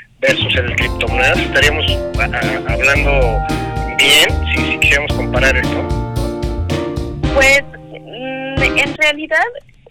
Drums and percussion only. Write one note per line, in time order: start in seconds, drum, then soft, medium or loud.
0.28 snare medium
0.41 high tom medium
0.55 mid tom medium
0.68 floor tom medium
0.81 kick loud
0.81 closed hi-hat loud
0.81 tambourine medium
1.07 kick medium
1.07 snare soft
1.07 closed hi-hat medium
1.07 tambourine medium
1.34 snare loud
1.34 closed hi-hat loud
1.34 tambourine medium
1.61 kick medium
1.61 closed hi-hat medium
1.61 tambourine medium
1.88 kick medium
1.88 closed hi-hat medium
1.88 tambourine medium
2.14 kick medium
2.14 closed hi-hat medium
2.14 tambourine medium
2.42 snare loud
2.42 closed hi-hat medium
2.42 tambourine medium
2.69 kick medium
2.69 open hi-hat soft
2.69 tambourine medium
2.95 kick loud
2.95 closed hi-hat loud
2.95 tambourine medium
3.22 kick medium
3.22 closed hi-hat medium
3.22 tambourine medium
3.49 snare loud
3.49 closed hi-hat loud
3.49 tambourine medium
3.76 kick medium
3.76 closed hi-hat medium
3.76 tambourine soft
4.02 closed hi-hat medium
4.02 tambourine medium
4.29 kick medium
4.29 closed hi-hat medium
4.29 tambourine medium
4.56 snare loud
4.56 closed hi-hat medium
4.56 tambourine medium
4.83 kick medium
4.83 closed hi-hat medium
4.83 tambourine soft
5.10 kick loud
5.10 closed hi-hat loud
5.10 tambourine medium
5.36 kick medium
5.36 snare soft
5.36 closed hi-hat soft
5.36 tambourine medium
5.63 snare medium
5.63 closed hi-hat medium
5.63 tambourine medium
5.90 kick medium
5.90 closed hi-hat medium
5.90 tambourine soft
6.16 kick medium
6.16 closed hi-hat medium
6.16 tambourine medium
6.43 kick medium
6.43 closed hi-hat medium
6.43 tambourine medium
6.70 snare loud
6.70 closed hi-hat medium
6.70 tambourine medium
6.96 kick medium
6.96 closed hi-hat medium
6.96 tambourine medium
7.23 kick loud
7.23 snare loud
7.23 crash medium
8.57 kick loud
8.57 snare loud
8.57 crash medium
8.85 snare medium